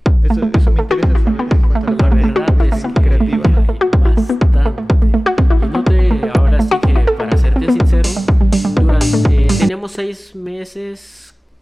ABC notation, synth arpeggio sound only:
X:1
M:4/4
L:1/16
Q:1/4=124
K:Ador
V:1 name="Synth arpeggio sound"
z2 A, A, E, A, A, F C E A, B, z2 A, A, | E, A, A, F C E A, B, z2 A, A, E, A, A, F | C E A, B, z2 A, A, E, A, A, F C E A, B, | z2 A, A, E, A, A, F C E A A, z2 C B, |
z2 G, G, D, G, G, G, B, D G, A, z2 G, G, |]